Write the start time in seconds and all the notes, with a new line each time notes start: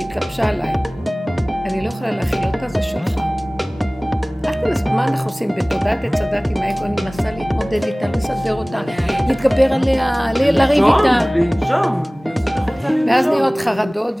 Already playing: F1 C3 F3 G#3 F4 G5
0.00 closed hi-hat
0.11 F2
0.21 snare, closed hi-hat
0.27 F1
0.43 F1 F5, kick, closed hi-hat
0.64 G#1 G5
0.74 F1, kick
0.85 cross-stick, closed hi-hat
0.95 F2
1.06 D#5, closed hi-hat
1.27 F2 F5
1.38 F1, kick, closed hi-hat
1.48 F1 G5
1.69 closed hi-hat
1.80 F2
1.91 closed hi-hat
2.11 F5
2.22 F1, kick, closed hi-hat
2.33 G5, snare
2.43 F1, kick, closed hi-hat
2.54 F5, cross-stick
2.64 G#1
2.75 C2 C3 D#3 G3 D#4 D#5, kick, closed hi-hat
2.96 G3 F5
3.07 C2, kick, closed hi-hat
3.17 G5, closed hi-hat
3.38 closed hi-hat
3.60 G2, snare, closed hi-hat
3.70 C2
3.81 C2 F5, kick, closed hi-hat
4.02 G5
4.12 C2, kick
4.23 cross-stick, closed hi-hat
4.44 D#5, closed hi-hat
4.55 D#2
4.65 C2 F5
4.76 C2, kick, closed hi-hat
4.86 C3 G5
5.07 cross-stick, closed hi-hat
5.29 closed hi-hat
5.50 F5
5.60 C2, kick, closed hi-hat
5.71 G5, snare
5.81 C2, kick, closed hi-hat
5.92 F5, cross-stick
6.03 D#3
6.13 F1 F3 G#3 F4 D#5 G5, kick, closed hi-hat
6.34 C2 F5
6.45 F1, kick, closed hi-hat
6.55 G5, closed hi-hat
6.76 closed hi-hat
6.87 F2
6.98 snare, closed hi-hat
7.03 F1
7.19 F1 F5, kick, closed hi-hat
7.40 G#1 G5
7.50 F1, kick
7.61 C#5, cross-stick, closed hi-hat
7.71 F2
7.82 C5 D#5, closed hi-hat
8.03 F2 F5
8.14 F1, kick, closed hi-hat
8.24 F1 G5
8.45 closed hi-hat
8.56 F2
8.67 closed hi-hat
8.88 F5
8.98 F1, kick, closed hi-hat
9.09 G5, snare
9.19 F1, kick, closed hi-hat
9.30 F5, cross-stick
9.40 G#1
9.51 C2 D#3 G3 D#4 D#5 F5, kick, closed hi-hat
9.72 G3 F5
9.83 C2, kick, closed hi-hat
9.93 G5, closed hi-hat
10.14 closed hi-hat
10.36 G2, snare, closed hi-hat
10.46 C2
10.57 C2 D#5 F5, kick, closed hi-hat
10.78 G5
10.88 C2, kick
10.99 C5, cross-stick, closed hi-hat
11.20 D#5 G5, closed hi-hat
11.31 D#2
11.41 C2 F5
11.52 C2, kick, closed hi-hat
11.62 C3 G5
11.83 cross-stick, closed hi-hat
12.05 closed hi-hat
12.26 F5
12.36 C2, kick, closed hi-hat
12.47 G5, snare
12.57 C2, kick, closed hi-hat
12.68 F5, cross-stick
12.79 D#3
12.89 C3 F3 G#3 D#4 F4
13.10 F4
13.31 G4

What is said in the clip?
התלבשה עליי. אני לא יכולה להכיל אותה, זה שלך. את מנס... מה אנחנו עושים? בתודעת עץ הדת עם האגו, אני מנסה להתמודד איתה, לסדר אותה, להתגבר עליה, לריב איתה. לנשום, לנשום, אני יוצאת החוצה לנשום. ואז נהיות חרדות